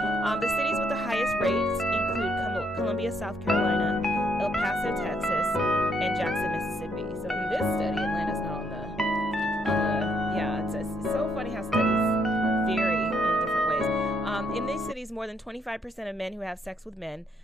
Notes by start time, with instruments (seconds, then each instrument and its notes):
Already playing: grand piano C#2 C#3 G#3 C#4 E4 C#5, pedal steel guitar F#5
0.03 grand piano G#3 C#4 D#4 E4 C#5
0.42 pedal steel guitar E5
0.71 grand piano G#3 C#4 E4 C#5
1.12 pedal steel guitar D#5
1.40 grand piano F#1 F#2 F#3 A#3 C#4 A#4 C#5
1.46 pedal steel guitar C#5
1.80 pedal steel guitar E5
2.09 grand piano F#3 A#3 C#4 A#4 C#5
2.15 pedal steel guitar F#5
2.62 pedal steel guitar E5
2.77 grand piano F#3 A#3 C#4 A#4 C#5
3.47 grand piano G#1 G#2 F#3 B3 D#4 G#4 B4, pedal steel guitar F#5
4.04 pedal steel guitar G#5
4.16 grand piano F#3 B3 D#4 G#4 B4
4.54 pedal steel guitar F#5
4.85 grand piano F#3 B3 D#4 G#4 B4
5.06 pedal steel guitar E5
5.23 pedal steel guitar E5
5.54 grand piano G#1 G#2 F#3 B3 D#4 G#4 B4
5.59 pedal steel guitar D#5
5.92 pedal steel guitar F#5
6.23 grand piano F#3 B3 D#4 G#4 B4, pedal steel guitar G#5
6.91 grand piano F#3 B3 D#4 G#4 B4
7.30 pedal steel guitar F#5
7.60 grand piano G#1 G#2 G#3 C#4 D#4 E4 C#5
7.97 pedal steel guitar G#5
8.28 grand piano G#3 C#4 D#4 E4 C#5
8.98 grand piano G#3 C#4 D#4 E4 D#5, pedal steel guitar B5
9.33 pedal steel guitar A5
9.66 grand piano G#1 G#2 G#3 C#4 D#4 E4 C#5, pedal steel guitar G#5
10.01 pedal steel guitar F#5
10.35 grand piano G#3 C#4 D#4 E4 C#5
11.04 grand piano G#3 C#4 D#4 E4 C#5
11.73 grand piano A1 A2 A3 B3 C#4 E4 B4, pedal steel guitar E5
12.25 pedal steel guitar F#5
12.43 grand piano A3 B3 C#4 E4 C#5
12.77 pedal steel guitar E5
13.10 grand piano A3 B3 C#4 E4 B4, pedal steel guitar D#5
13.47 pedal steel guitar D#5
13.79 grand piano C#2 C#3 G#3 C#4 D#4 E4 C#5, pedal steel guitar C#5
14.49 grand piano G#3 C#4 D#4 E4 C#5